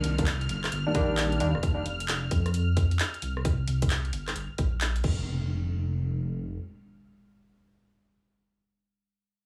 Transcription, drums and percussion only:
0.04 open hi-hat loud
0.18 kick loud
0.18 closed hi-hat medium
0.26 clap loud
0.26 closed hi-hat medium
0.41 open hi-hat medium
0.49 open hi-hat loud
0.64 cross-stick medium
0.64 clap medium
0.64 closed hi-hat soft
0.72 closed hi-hat medium
0.95 kick loud
0.95 open hi-hat loud
1.17 clap loud
1.17 closed hi-hat medium
1.32 closed hi-hat soft
1.40 open hi-hat loud
1.55 cross-stick medium
1.63 kick loud
1.63 closed hi-hat medium
1.86 open hi-hat loud
2.00 closed hi-hat medium
2.08 clap loud
2.08 closed hi-hat medium
2.31 kick loud
2.31 open hi-hat loud
2.46 cross-stick medium
2.46 closed hi-hat soft
2.54 closed hi-hat medium
2.77 kick loud
2.77 open hi-hat loud
2.91 open hi-hat medium
2.99 clap loud
2.99 closed hi-hat medium
3.14 closed hi-hat soft
3.22 open hi-hat loud
3.37 cross-stick medium
3.45 kick loud
3.45 closed hi-hat medium
3.68 open hi-hat medium
3.82 kick loud
3.82 closed hi-hat medium
3.90 clap loud
3.90 closed hi-hat medium
4.05 open hi-hat medium
4.13 open hi-hat loud
4.28 cross-stick medium
4.28 clap medium
4.28 closed hi-hat soft
4.36 closed hi-hat medium
4.58 kick loud
4.58 open hi-hat medium
4.81 clap loud
4.81 closed hi-hat medium
4.96 closed hi-hat soft
5.04 kick loud
5.04 crash medium

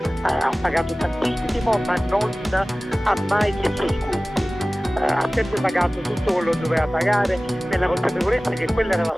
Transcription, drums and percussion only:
0.05 kick loud
0.05 closed hi-hat medium
0.17 closed hi-hat soft
0.29 closed hi-hat medium
0.41 closed hi-hat medium
0.53 kick loud
0.53 snare loud
0.53 closed hi-hat medium
0.65 closed hi-hat soft
0.77 closed hi-hat medium
0.89 closed hi-hat soft
1.01 kick loud
1.01 closed hi-hat medium
1.13 closed hi-hat soft
1.25 closed hi-hat medium
1.37 closed hi-hat soft
1.49 kick loud
1.49 snare loud
1.49 closed hi-hat medium
1.61 snare soft
1.61 closed hi-hat soft
1.73 closed hi-hat medium
1.85 closed hi-hat soft
1.97 kick loud
1.97 closed hi-hat medium
2.09 closed hi-hat soft
2.21 closed hi-hat medium
2.33 closed hi-hat medium
2.45 kick loud
2.45 snare loud
2.45 closed hi-hat medium
2.57 closed hi-hat soft
2.69 closed hi-hat medium
2.81 closed hi-hat soft
2.93 kick loud
2.93 closed hi-hat medium
3.05 closed hi-hat soft
3.17 closed hi-hat medium
3.29 closed hi-hat medium
3.41 kick loud
3.41 snare loud
3.41 closed hi-hat medium
3.53 closed hi-hat soft
3.65 closed hi-hat medium
3.77 closed hi-hat medium
3.89 kick loud
3.89 closed hi-hat medium
4.01 closed hi-hat soft
4.13 closed hi-hat medium
4.25 closed hi-hat medium
4.37 kick loud
4.37 snare loud
4.37 closed hi-hat medium
4.49 closed hi-hat soft
4.61 closed hi-hat medium
4.73 closed hi-hat medium
4.85 kick loud
4.85 closed hi-hat medium
4.97 closed hi-hat soft
5.09 closed hi-hat medium
5.21 closed hi-hat medium
5.33 kick loud
5.33 snare loud
5.33 closed hi-hat medium
5.45 snare soft
5.45 closed hi-hat soft
5.57 closed hi-hat medium
5.69 closed hi-hat medium
5.81 kick loud
5.81 closed hi-hat medium
5.93 closed hi-hat soft
6.05 closed hi-hat medium
6.17 kick medium
6.17 closed hi-hat medium
6.29 snare loud
6.29 closed hi-hat medium
6.29 high tom medium
6.41 closed hi-hat soft
6.41 high tom medium
6.53 closed hi-hat medium
6.53 mid tom medium
6.65 closed hi-hat medium
6.65 mid tom medium
6.77 kick loud
6.77 closed hi-hat medium
7.01 closed hi-hat medium
7.13 closed hi-hat medium
7.25 kick loud
7.25 snare loud
7.25 closed hi-hat medium
7.37 closed hi-hat soft
7.49 closed hi-hat medium
7.61 closed hi-hat medium
7.73 kick loud
7.73 closed hi-hat medium
7.97 closed hi-hat medium
8.09 closed hi-hat medium
8.21 kick loud
8.21 snare loud
8.21 closed hi-hat medium
8.33 closed hi-hat soft
8.45 closed hi-hat medium
8.57 closed hi-hat medium
8.69 kick loud
8.69 closed hi-hat medium
8.93 closed hi-hat medium
9.05 closed hi-hat medium

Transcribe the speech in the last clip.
eh, ha pagato tantissimo ma non ha mai chiesto sconti eh, ha sempre pagato tutto quello che doveva pagare nella consapevolezza che quella era la